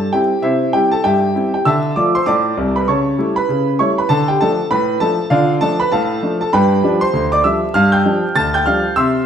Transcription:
Already playing: A4
0.13 G3 C4 E4 G4 G5
0.42 C3 E4 C5 E5
0.73 G3 C4 E4 G4 G5
0.92 A4 A5
1.04 G2 G4 E5 G5
1.35 G3 C4 E4
1.54 G4 G5
1.65 D3 E5 A5 E6
1.96 F3 A3 F4 D5 D6
2.15 C5 C6
2.26 A2 D5 A5 D6
2.58 C2 C3
2.76 B4 B5
2.88 C#3 C#5 A5 C#6
3.18 G3 A3 E4
3.36 B4 B5
3.49 C#3
3.79 G3 A3 E4 C#5 C#6
3.98 B4 B5
4.09 D3 A4 A5
4.28 G4 G5
4.41 F3 A3 D4 A4 A5
4.71 A2 B4 B5
5.00 F3 A3 D4 A4 A5
5.30 D3 F4 D5 F5
5.61 F3 A3 D4 A4 A5
5.80 B4 B5
5.92 A2 A4 F5 A5
6.22 F3 A3 D4
6.41 A4 A5
6.53 G2 B4 G5 B5
6.84 F3 G3 D4
7.01 C5 C6
7.13 D2
7.32 D5 D6
7.44 F3 G3 D4 E5 E6
7.74 G2 F5 F6
7.92 G5 G6
8.05 F3 G3 D4
8.36 D2 A5 A6
8.54 G5 G6
8.66 F3 G3 D4 F5 F6
8.96 C3 E5 C6 E6

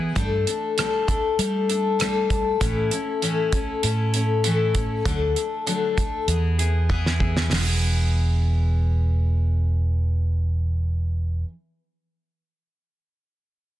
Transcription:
Already playing: E3 B3 E4 G#4
0.15 G2 G3 A3 D4 A4, kick, closed hi-hat
0.47 A3 D4 A4, closed hi-hat
0.78 G3 A3 D4 A4, cross-stick, closed hi-hat
1.07 A3 D4 A4, kick, closed hi-hat
1.39 G3 A3 D4 A4, closed hi-hat
1.69 A3 D4 A4, closed hi-hat
1.99 G3 A3 D4 A4, cross-stick, closed hi-hat
2.30 A3 D4 A4, kick, closed hi-hat
2.60 A2 E3 A3 C#4 E4 A4, kick, closed hi-hat
2.91 A3 C#4 E4 A4, closed hi-hat
3.22 A2 E3 A3 C#4 E4 A4, closed hi-hat
3.53 A3 C#4 E4 A4, kick, closed hi-hat
3.83 A2 A3 C#4 E4 A4, closed hi-hat
4.14 A3 C#4 E4 A4, closed hi-hat
4.44 A2 E3 A3 C#4 E4 A4, closed hi-hat
4.75 A3 C#4 E4 A4, kick, closed hi-hat
5.05 D2 D3 F#3 A3 D4 A4, kick, closed hi-hat
5.36 A3 D4 A4, closed hi-hat
5.66 D3 F#3 A3 D4 A4, closed hi-hat
5.97 A3 D4 A4, kick, closed hi-hat
6.28 E2 E3 B3 E4 G#4, closed hi-hat
6.58 B3 E4 G#4, closed hi-hat
6.89 E3 B3 E4 G#4, kick
7.06 snare
7.20 B3 E4 G#4, kick
7.37 snare
7.46 E1 E3
7.51 B3, snare, open hi-hat
7.56 E4
7.60 G#4

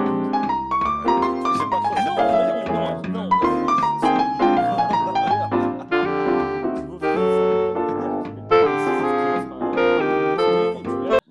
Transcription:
Already playing: G#3 C4 D4 G4
0.06 A#1
0.29 muted upright bass stroke
0.33 G#5
0.43 C2
0.49 A#5
0.71 C#6
0.81 D2 C#6
0.85 D6
1.04 A#3 C4 F4 G4 A#5
1.17 D#2
1.22 C6
1.45 D6
1.55 G#2
1.60 C6
1.72 A#5
1.84 G#5
1.92 G2
1.97 G5
2.17 A#3 C#4 E4 G#4 F5
2.29 F#2
2.33 E5
2.53 muted upright bass stroke
2.66 E2 A#3 C#4 E4 G#4
3.04 F#2
3.31 B5
3.41 D#2 A#3 C4 D#4 F4 C6
3.68 D6
3.78 D2
3.83 A#5
4.02 A#3 C4 D#4 G#4 G5
4.15 C2 G#5
4.39 G#3 C4 D4 F4 G5
4.53 A#1 F5
4.78 G#5
4.91 A1 A#5
5.15 G5
5.27 G#1 G#5
5.51 A#2 G3 C4 D4 F4
5.65 A#1
5.89 D3 F4, muted upright bass stroke
6.03 F2 D3 G4
6.25 G3 C4 D4 F4
6.40 D#2
6.62 A3 C4 D#4 F#4
6.77 D2
7.02 D#3 G4
7.14 F#2 F#3 A4
7.51 F#1
7.75 A#3 D4 F4 A4
7.88 G1
8.25 G#1
8.51 F3 A4
8.62 A1 D3
8.67 G4
8.85 C4 D4 F4 G#4, muted upright bass stroke
8.99 A#1 F3
9.04 G#4
9.36 C2
9.61 C4 D4 F4 G#4
9.73 D2 F3 A#4
9.99 D#3 G4
10.10 D#2
10.36 F3 A4
10.47 F2
10.84 G2 A#3 C4 F4 G4
11.09 A3 C5, muted upright bass stroke

